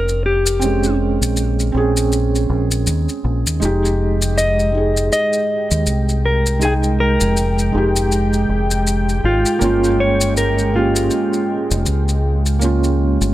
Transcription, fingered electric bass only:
0, 0, Header, 1, 2, 480
1, 0, Start_track
1, 0, Key_signature, -4, "minor"
1, 0, Tempo, 750000
1, 394, Time_signature, 4, 2, 24, 8
1, 8531, End_track
2, 0, Start_track
2, 0, Title_t, "Fingered electric bass"
2, 0, Program_c, 0, 33
2, 0, Note_on_c, 0, 29, 84
2, 750, Note_off_c, 0, 29, 0
2, 777, Note_on_c, 0, 34, 87
2, 1096, Note_off_c, 0, 34, 0
2, 1116, Note_on_c, 0, 34, 83
2, 1577, Note_off_c, 0, 34, 0
2, 1597, Note_on_c, 0, 34, 85
2, 1833, Note_off_c, 0, 34, 0
2, 1837, Note_on_c, 0, 39, 92
2, 1961, Note_off_c, 0, 39, 0
2, 2077, Note_on_c, 0, 34, 100
2, 2201, Note_off_c, 0, 34, 0
2, 2217, Note_on_c, 0, 39, 74
2, 2303, Note_off_c, 0, 39, 0
2, 2318, Note_on_c, 0, 29, 94
2, 3257, Note_off_c, 0, 29, 0
2, 3657, Note_on_c, 0, 39, 99
2, 3743, Note_off_c, 0, 39, 0
2, 3756, Note_on_c, 0, 36, 81
2, 4590, Note_off_c, 0, 36, 0
2, 4617, Note_on_c, 0, 29, 93
2, 4936, Note_off_c, 0, 29, 0
2, 4956, Note_on_c, 0, 29, 86
2, 5417, Note_off_c, 0, 29, 0
2, 5434, Note_on_c, 0, 29, 82
2, 5895, Note_off_c, 0, 29, 0
2, 5913, Note_on_c, 0, 32, 96
2, 6039, Note_off_c, 0, 32, 0
2, 6154, Note_on_c, 0, 31, 97
2, 7095, Note_off_c, 0, 31, 0
2, 7496, Note_on_c, 0, 29, 97
2, 7583, Note_off_c, 0, 29, 0
2, 7593, Note_on_c, 0, 37, 87
2, 8429, Note_off_c, 0, 37, 0
2, 8455, Note_on_c, 0, 31, 90
2, 8531, Note_off_c, 0, 31, 0
2, 8531, End_track
0, 0, End_of_file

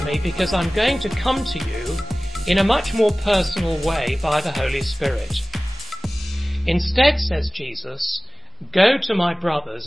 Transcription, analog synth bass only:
0, 0, Header, 1, 2, 480
1, 0, Start_track
1, 0, Tempo, 491803
1, 135, Time_signature, 4, 2, 24, 8
1, 9454, End_track
2, 0, Start_track
2, 0, Title_t, "Analog synth bass"
2, 0, Program_c, 0, 38
2, 135, Note_on_c, 0, 34, 106
2, 284, Note_off_c, 0, 34, 0
2, 374, Note_on_c, 0, 34, 98
2, 450, Note_off_c, 0, 34, 0
2, 497, Note_on_c, 0, 34, 93
2, 569, Note_off_c, 0, 34, 0
2, 614, Note_on_c, 0, 41, 98
2, 690, Note_off_c, 0, 41, 0
2, 855, Note_on_c, 0, 34, 103
2, 930, Note_off_c, 0, 34, 0
2, 1095, Note_on_c, 0, 34, 89
2, 1244, Note_off_c, 0, 34, 0
2, 1334, Note_on_c, 0, 34, 102
2, 1484, Note_off_c, 0, 34, 0
2, 1574, Note_on_c, 0, 34, 103
2, 1650, Note_off_c, 0, 34, 0
2, 1814, Note_on_c, 0, 34, 81
2, 1964, Note_off_c, 0, 34, 0
2, 2055, Note_on_c, 0, 30, 100
2, 2204, Note_off_c, 0, 30, 0
2, 2294, Note_on_c, 0, 30, 96
2, 2370, Note_off_c, 0, 30, 0
2, 2418, Note_on_c, 0, 30, 91
2, 2489, Note_off_c, 0, 30, 0
2, 2535, Note_on_c, 0, 37, 101
2, 2610, Note_off_c, 0, 37, 0
2, 2774, Note_on_c, 0, 30, 103
2, 2850, Note_off_c, 0, 30, 0
2, 3015, Note_on_c, 0, 30, 88
2, 3164, Note_off_c, 0, 30, 0
2, 3254, Note_on_c, 0, 30, 101
2, 3404, Note_off_c, 0, 30, 0
2, 3495, Note_on_c, 0, 30, 105
2, 3570, Note_off_c, 0, 30, 0
2, 3734, Note_on_c, 0, 30, 88
2, 3884, Note_off_c, 0, 30, 0
2, 5895, Note_on_c, 0, 37, 98
2, 7296, Note_off_c, 0, 37, 0
2, 9454, End_track
0, 0, End_of_file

